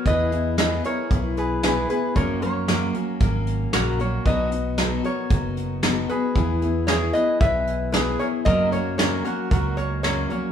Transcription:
<<
  \new Staff \with { instrumentName = "Resonator guitar played with a steel bar" } { \time 4/4 \key e \lydian \tempo 4 = 114 <b' dis''>4 <b' dis''>8 <ais' cis''>4 <gis' b'>8 <gis' b'>8 <gis' b'>8 | <ais' cis''>8 <ais' cis''>2~ <ais' cis''>8 <fis' ais'>8 <ais' cis''>8 | <b' dis''>4. <ais' cis''>4. r8 <gis' b'>8~ | <gis' b'>4 <gis' cis''>8 <b' dis''>8 <b' e''>4 <gis' b'>8 <ais' cis''>8 |
<ais' dis''>8 <ais' cis''>8 <ais' cis''>8 <fis' ais'>8 <fis' ais'>8 <ais' cis''>8 <ais' cis''>8 <ais' cis''>8 | }
  \new Staff \with { instrumentName = "Steel-string acoustic guitar" } { \time 4/4 \key e \lydian <e b e' gis'>8 <b e' gis'>8 <e b e' gis'>8 <b e' gis'>8 <e b e' gis'>4 <e b e' gis'>8 <b e' gis'>8 | <fis, cis fis ais cis' fis'>8 <fis ais cis' fis'>8 <fis, cis fis ais cis' fis'>8 <fis ais cis' fis'>8 <fis ais cis' fis'>4 <fis, cis fis ais cis' fis'>8 <fis ais cis' fis'>8 | <b, fis b dis' fis'>8 <b dis' fis'>8 <b, fis b dis' fis'>8 <b dis' fis'>8 <fis b dis' fis'>4 <b, fis b dis' fis'>8 <b dis' fis'>8 | <e b e' gis'>8 <b e' gis'>8 <e b e' gis'>8 <b e' gis'>8 <e b e' gis'>4 <e b e' gis'>8 <b e' gis'>8 |
<fis, cis fis ais cis' fis'>8 <fis ais cis' fis'>8 <fis, cis fis ais cis' fis'>8 <fis ais cis' fis'>8 <fis ais cis' fis'>4 <fis, cis fis ais cis' fis'>8 <fis ais cis' fis'>8 | }
  \new Staff \with { instrumentName = "Fretless electric bass" } { \clef bass \time 4/4 \key e \lydian e,2 b,,2 | fis,2 gis,,4 ais,,4 | b,,2 fis,,2 | e,2 b,,2 |
fis,2 cis,2 | }
  \new DrumStaff \with { instrumentName = "Drums" } \drummode { \time 4/4 <hh bd>8 hh8 <hh sn>8 hh8 <hh bd>8 hh8 <hh sn>8 hh8 | <hh bd>8 hh8 <hh sn>8 hh8 <hh bd>8 hh8 <hh sn>8 hh8 | <hh bd>8 hh8 <hh sn>8 hh8 <hh bd>8 hh8 <hh sn>8 hh8 | <hh bd>8 hh8 <hh sn>8 hh8 <hh bd>8 hh8 <hh sn>8 hh8 |
<hh bd>8 hh8 <hh sn>8 hh8 <hh bd>8 hh8 <hh sn>8 hh8 | }
>>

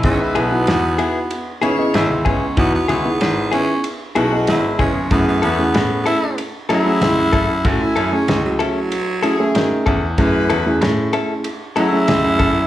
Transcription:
<<
  \new Staff \with { instrumentName = "Horn section" } { \time 4/4 \key fis \dorian \tempo 4 = 95 <e cis' b'>4 r4. <cis' cis''>8. r8. | <e cis' cis''>4 r4. <cis' fis'>8. r8. | <a e' fis'>4 r4. <e' fis' gis'>8. r8. | <e' fis' gis''>4 r4. <e' fis' gis'>8. r8. |
<e' fis' b'>4 r4. <e' fis'>8. r8. | }
  \new Staff \with { instrumentName = "Clean electric guitar" } { \time 4/4 \key fis \dorian r8 <b e' gis'>8 r8 <b e' gis'>8 r8 <b e' gis'>8 r8 <b e' gis'>8 | r8 <b e' gis'>8 r8 <b e' gis'>8 r8 <b e' gis'>8 r8 <b e' gis'>8 | r8 <cis' e' a'>8 r8 <cis' e' a'>8 r8 <cis' e' a'>8 r8 <cis' e' a'>8 | r8 <cis' e' a'>8 r8 <cis' e' a'>8 r8 <cis' e' a'>8 r8 <cis' e' a'>8 |
r8 <cis' e' a'>8 r8 <cis' e' a'>8 r8 <cis' e' a'>8 r8 <cis' e' a'>8 | }
  \new Staff \with { instrumentName = "Reed electric piano" } { \time 4/4 \key fis \dorian <b dis' e' gis'>8 r16 <b dis' e' fis'>4~ <b dis' e' fis'>16 r8 <b dis' e' gis'>16 <b e' gis' dis''>4 r16 | <b dis' e' fis'>8 r16 <b dis' e' gis'>4~ <b dis' e' gis'>16 r8 <b dis' e' gis'>16 <b e' gis' dis''>4 r16 | <a cis' e' gis'>8 r16 <a cis' e' gis'>4~ <a cis' e' gis'>16 r8 <a cis' e' gis'>16 <a cis' e' gis'>4 r16 | <a cis' e' a'>8 r16 <a cis' e' gis'>4~ <a cis' e' gis'>16 r8 <a cis' e' gis'>16 <a cis' gis' e''>4 r16 |
<a cis' e' gis'>8 r16 <a cis' e' gis'>4~ <a cis' e' gis'>16 r8 <a cis' e' gis'>16 <a cis' e' gis'>4 r16 | }
  \new Staff \with { instrumentName = "Tenor saxophone" } { \time 4/4 \key fis \dorian cis'16 e'16 b2 r8 e'8 cis'8 | b16 b16 b4 cis'8 r4 e'8 cis'8 | b16 b16 b4 e'8 r8 e'4. | fis'16 e'8 cis'8 fis16 fis2 r8 |
r2 r8 e'4. | }
  \new Staff \with { instrumentName = "Grand piano" } { \clef bass \time 4/4 \key fis \dorian cis,8 b,,8 e,8 r4 cis8 gis,,16 cis,8. | e,16 r16 cis,16 r16 gis,,8 r4 b,,8 gis,,8 fis,,8 | fis,8 e,8 a,8 r4 fis8 cis,16 fis,8. | a,16 r16 fis,16 r16 cis,8 r4. dis8 e,8 |
fis,8 e,8 a,8 r4 fis8 cis,16 fis,8. | }
  \new DrumStaff \with { instrumentName = "Drums" } \drummode { \time 4/4 <bd cymr>8 cymr8 <cymr sn>8 cymr8 cymr8 cymr8 <cymr sn>8 <bd cymr>8 | <bd cymr>8 cymr8 <cymr sn>8 cymr8 cymr8 cymr8 <cymr sn>8 <bd cymr>8 | <bd cymr>8 cymr8 <cymr sn>8 cymr8 cymr8 cymr8 <cymr sn>8 <bd cymr>8 | <bd cymr>8 cymr8 <cymr sn>8 cymr8 cymr8 cymr8 <cymr sn>8 <bd cymr>8 |
<bd cymr>8 cymr8 <cymr sn>8 cymr8 cymr8 cymr8 <cymr sn>8 <bd cymr>8 | }
>>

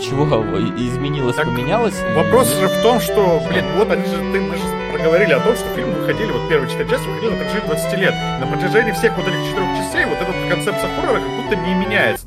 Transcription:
<<
  \new Staff \with { instrumentName = "Violin" } { \time 4/4 \key e \minor \tempo 4 = 79 r1 | r1 | r1 | b''8 a''8 g''8 fis''8 e''8 b''8 a''8 g''8 | }
  \new Staff \with { instrumentName = "Violin" } { \time 4/4 \key e \minor r1 | e''8 d''8 c''8 b'8 a'8 e''8 d''8 c''8 | b'8 a'8 b'8 dis''8 e''8 fis''8 g''4 | d''8 fis''16 e''16 d''8 cis''16 d''16 e''16 fis''16 g''16 fis''16 e''16 d''16 cis''16 b'16 | }
  \new Staff \with { instrumentName = "Viola" } { \time 4/4 \key e \minor fis'8 e'8 fis'8 ais'8 b'8 cis''8 d''4 | g'8 b'16 a'16 g'8 fis'16 g'16 a'16 b'16 c''16 b'16 a'16 g'16 fis'16 e'16 | dis'16 g'16 a'16 b'16 a'16 g'16 fis'16 a'16 g'16 c''16 b'16 a'16 g'8 b'16 a'16 | fis'4 b'4 a'8 g'8 fis'4 | }
  \new Staff \with { instrumentName = "Cello" } { \clef bass \time 4/4 \key e \minor ais,16 d16 e16 fis16 e16 d16 cis16 e16 d16 g16 fis16 e16 d8 fis16 e16 | e8 fis8 g4 fis8 e8 fis8 d8 | dis8 e8 dis8 fis8 e4 d8 e8 | d8 cis8 b,8 d8 cis4 b,8 a,8 | }
>>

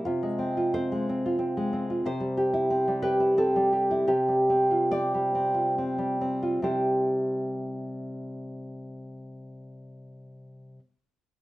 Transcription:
\new Staff \with { instrumentName = "Nylon-string guitar" } { \time 3/4 \key c \major \tempo 4 = 76 << { f'4 c''2 | c''4. b'8 a'4 | g'4 d''2 | <c g e' g' c''>2.~ |
<c g e' g' c''>2. | } \\ { c16 aes16 c'16 f'16 c'16 aes16 c'16 f'16 c'16 aes16 c'16 f'16 | c16 g16 g'16 e'16 c'16 g16 g'16 e'16 c'16 g16 g'16 e'16 | c16 g16 c'16 f'16 c'16 g16 c'16 f'16 c'16 g16 c'16 f'16 | r2. |
r2. | } >> }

